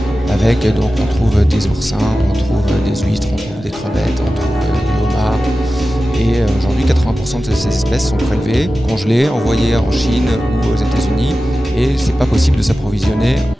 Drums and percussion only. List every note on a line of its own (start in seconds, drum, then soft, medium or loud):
0.27 snare soft
0.27 closed hi-hat medium
0.48 snare soft
0.62 closed hi-hat medium
0.81 closed hi-hat soft
0.97 snare medium
0.97 closed hi-hat medium
1.17 kick medium
1.31 closed hi-hat medium
1.51 snare loud
1.51 closed hi-hat medium
1.65 kick medium
1.85 closed hi-hat medium
2.00 snare medium
2.00 closed hi-hat medium
2.20 kick medium
2.34 closed hi-hat medium
2.68 snare medium
2.68 closed hi-hat medium
3.03 kick medium
3.03 closed hi-hat medium
3.24 closed hi-hat soft
3.38 closed hi-hat medium
3.73 closed hi-hat medium
3.94 snare soft
4.07 snare loud
4.07 closed hi-hat medium
4.27 kick medium
4.41 closed hi-hat medium
4.61 closed hi-hat soft
4.75 kick medium
4.75 closed hi-hat medium
5.10 closed hi-hat medium
5.31 snare soft
5.44 snare loud
5.44 closed hi-hat medium
5.79 snare soft
5.79 closed hi-hat medium
6.00 snare soft
6.14 closed hi-hat medium
6.34 closed hi-hat soft
6.47 snare soft
6.47 closed hi-hat medium
6.69 snare soft
6.82 snare loud
6.82 closed hi-hat medium
7.03 kick medium
7.16 closed hi-hat medium
7.51 kick loud
7.51 closed hi-hat medium
7.71 closed hi-hat soft
7.86 closed hi-hat medium
8.19 snare medium
8.19 closed hi-hat medium
8.54 kick medium
8.54 closed hi-hat medium
8.75 closed hi-hat soft
8.88 closed hi-hat medium
9.24 closed hi-hat medium
9.45 snare soft
9.57 snare loud
9.57 closed hi-hat medium
9.79 kick medium
9.92 snare medium
9.92 closed hi-hat medium
10.02 snare medium
10.02 closed hi-hat medium
10.12 snare medium
10.12 closed hi-hat medium
10.19 snare medium
10.19 closed hi-hat medium
10.27 kick loud
10.27 closed hi-hat medium
10.62 closed hi-hat medium
10.83 snare soft
10.96 snare loud
10.96 closed hi-hat medium
11.31 snare loud
11.31 closed hi-hat medium
11.52 snare soft
11.65 closed hi-hat medium
11.84 closed hi-hat soft
11.99 snare soft
11.99 closed hi-hat medium
12.20 snare soft
12.34 snare loud
12.34 closed hi-hat medium
12.54 kick loud
12.69 closed hi-hat medium
13.02 kick loud
13.02 closed hi-hat medium
13.23 closed hi-hat soft
13.37 closed hi-hat medium